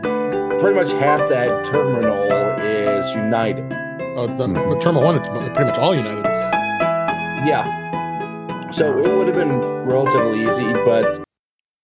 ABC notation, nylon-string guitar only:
X:1
M:4/4
L:1/16
Q:"Swing 16ths" 1/4=106
K:Ephr
V:1 name="Nylon-string guitar"
[D,B]2 G2 D2 G2 B2 G2 B2 D2 | [C,c]2 E2 C2 E2 c2 E2 c2 C2 | [E,B]2 ^G2 E2 G2 B2 G2 A B E2 | [E,B]2 ^G2 E2 G2 B2 G2 B2 E2 |
[D,B]2 G2 D2 G2 B2 G2 B2 D2 |]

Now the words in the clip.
Pretty much half that terminal is United. Oh, the, Mhm. Terminal One, it's pretty much all United. Yeah. So it would have been relatively easy, but